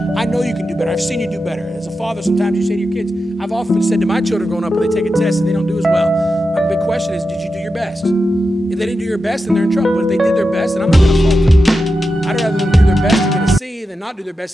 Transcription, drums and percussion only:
10.93 kick, closed hi-hat, crash
11.15 closed hi-hat
11.31 closed hi-hat
11.48 kick, closed hi-hat
11.65 snare, closed hi-hat
11.86 closed hi-hat
12.02 closed hi-hat
12.23 closed hi-hat
12.38 closed hi-hat
12.59 closed hi-hat
12.74 kick, closed hi-hat
12.97 closed hi-hat
13.10 snare, closed hi-hat
13.32 closed hi-hat
13.48 closed hi-hat

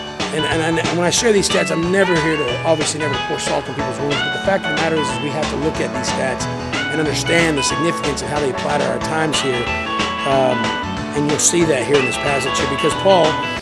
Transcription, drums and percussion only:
0.07 ride
0.20 snare, ride
0.39 ride
0.52 kick, ride
0.71 ride
0.84 kick, snare, ride
1.04 ride
1.17 kick, ride
1.37 ride
1.50 snare, ride
1.69 ride
1.83 kick, ride
2.02 ride
2.15 kick, snare, ride
2.34 ride
2.48 kick, ride
2.68 ride
2.81 snare, ride
3.00 snare, ride
3.14 kick, ride
3.33 ride
3.46 snare, ride
3.66 ride
3.79 kick, ride
3.99 ride
4.11 snare, ride
4.31 ride
4.44 kick, ride
4.64 ride
4.77 kick, snare, ride
4.96 ride
5.09 kick, ride
5.29 ride
5.42 snare, ride
5.62 snare, ride
5.74 kick, ride
5.94 ride
6.08 kick, snare, ride
6.27 ride
6.40 kick, ride
6.59 ride
6.73 snare, ride
6.92 ride
7.05 kick, ride
7.25 ride
7.38 kick, snare, ride
7.58 ride
7.71 kick, ride
7.90 ride
8.03 snare, ride
8.23 ride
8.36 kick, snare
8.57 snare
8.69 snare
8.79 snare
9.01 kick, ride
9.21 ride
9.34 snare, ride
9.53 snare, ride
9.67 kick, ride
9.86 ride
9.99 snare, ride
10.18 ride
10.31 kick, ride
10.51 ride
10.64 snare, ride
10.83 ride
10.96 kick, ride
11.15 ride
11.29 snare, ride
11.48 ride
11.61 kick, ride
11.80 ride
11.94 snare, ride
12.13 ride
12.26 kick, ride
12.46 ride
12.59 snare, ride
12.78 ride
12.91 kick, ride
13.11 ride
13.24 snare, ride
13.43 ride

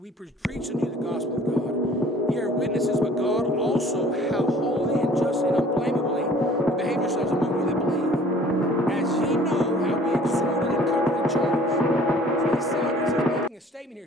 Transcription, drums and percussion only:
0.45 kick, ride
0.56 snare
0.64 ride
0.74 snare
0.82 snare, ride
1.00 snare, ride
1.10 snare
1.19 ride
1.37 kick, ride
1.47 snare
1.56 snare, ride
1.65 snare
1.73 ride
1.84 kick
1.92 kick, ride
2.02 snare
2.11 ride
2.28 snare, ride
2.46 ride
2.57 snare
2.65 kick, ride
2.75 snare
2.83 snare, ride
2.94 snare
3.02 snare, ride
3.11 snare
3.20 ride
3.29 ride
3.38 kick, ride
3.48 snare
3.56 ride
3.66 snare
3.75 snare, ride
3.94 snare, ride
4.02 snare
4.13 ride
4.29 kick, ride
4.39 snare
4.48 snare, ride
4.58 snare
4.66 ride
4.76 kick
4.84 kick, ride
4.95 snare
5.03 snare, ride
5.07 snare, ride
5.13 snare, ride
5.16 snare, ride
5.21 snare, ride
5.40 ride
5.50 snare
5.58 snare, ride
5.76 snare, ride
5.86 snare, ride
5.95 snare, ride
6.05 snare
6.13 ride
6.23 ride
6.31 kick, ride
6.41 snare
6.49 ride
6.59 snare
6.67 snare, ride
6.86 snare, ride
6.96 snare
7.04 ride
7.23 kick, ride
7.32 snare
7.40 snare, ride
7.50 snare
7.59 ride
7.68 kick
7.77 kick, ride
7.87 snare
7.95 ride
8.13 snare, ride
8.32 ride
8.42 snare
8.50 kick, ride
8.61 snare
8.68 snare, ride
8.79 snare
8.87 snare, ride
8.97 snare
9.06 ride
9.16 ride
9.23 kick, ride
9.33 snare
9.42 ride
9.51 snare
9.60 snare, ride
9.79 ride
9.88 snare
9.97 ride
10.15 snare, ride
10.25 snare, ride
10.33 snare, ride
10.43 snare
10.52 ride
10.62 kick
10.70 kick, ride
10.79 snare
10.89 ride
11.06 snare, ride
11.25 snare, ride
11.35 snare, ride
11.43 snare, ride
11.53 snare, ride
11.71 snare, ride
11.80 snare, ride
11.84 snare, ride
11.90 snare, ride
11.94 snare, ride
11.98 snare, ride
12.08 snare, ride
12.16 kick, ride
12.27 snare
12.35 ride
12.45 snare
12.53 snare, ride
12.71 snare, ride
12.81 snare
12.89 ride
13.07 kick, ride
13.18 snare
13.26 snare, ride
13.36 snare
13.44 ride

